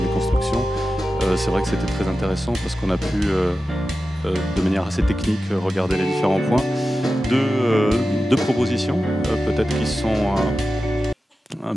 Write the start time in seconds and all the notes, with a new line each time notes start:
Already playing: A1 G4 A#4
0.32 G4 C5, kick
0.53 G1, kick, ride
0.76 snare
0.98 snare
1.02 G4 A#4
1.20 A#1, kick, hi-hat pedal, ride
1.66 F3 A#3 D4, ride
1.87 C2, kick, ride
2.55 A#1, kick, hi-hat pedal, ride
3.01 snare, ride
3.21 D2, kick, ride
3.68 F3 A#3 D4
3.89 D#2, kick, hi-hat pedal, ride
4.34 F3 A#3 D4, ride
4.56 F2, kick, snare, ride
5.01 F3 A#3 D4, kick
5.23 G2, kick, hi-hat pedal, ride
5.70 ride
5.90 D3 F#4 A4, kick, ride
6.35 D3 A3 C4 D4 F#4
6.57 C3, kick, hi-hat pedal, ride
7.03 D3 A3 C4 D4 F#4, snare
7.24 A2 D4 F4, kick, ride
7.69 D3 A3 C4 D4 F4
7.90 G2, kick, hi-hat pedal, ride
8.36 G2, snare, ride
8.40 D4 F#4
8.57 F#2
9.03 D3 A3 C4 F#4
9.08 D4
9.24 D2, kick, hi-hat pedal, ride
9.29 D4 F#4
9.65 D3 A3 F4
9.70 C4 F#4, ride
9.74 D4 F#4
9.91 C2, kick
9.97 D4 F4
10.13 snare
10.35 D3 A3 C4 F#4, snare
10.40 D4
10.58 A1, kick, hi-hat pedal, ride
10.83 D4 F#4
11.04 ride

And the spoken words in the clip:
les constructions, c'est vrai que c'était très intéressant parce qu'on a pu euh, de manière assez technique, euh, regarder les différents points. Deux, euh, propositions, peut-être qui sont un,